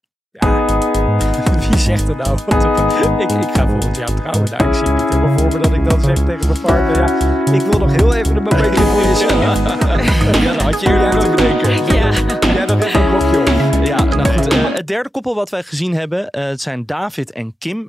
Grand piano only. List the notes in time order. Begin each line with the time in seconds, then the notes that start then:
0.42 B3 D#4 G#4
2.51 B3 D#4 G#4
4.60 C#4 E4 G#4
6.68 C#4 E4 F#4
8.51 C#4 E4 B4
8.77 B3 D#4 G#4
10.86 B3 D#4 F#4
12.95 C#4 E4 G#4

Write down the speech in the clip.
Ja. Wie zegt er nou op de. Ik, ik ga volgend jaar trouwen. Nou, ik zie het niet helemaal voor me dat ik dan zeg tegen mijn partner. Ja, ik wil nog heel even een momentje voor jezelf. Ja, dat had je eerder moeten nog- bedenken. Doe, Ja. jij, doe jij nog even een blokje om? Ja, nou nee. goed. eh, het derde koppel wat wij gezien hebben, eh, het zijn David en Kim.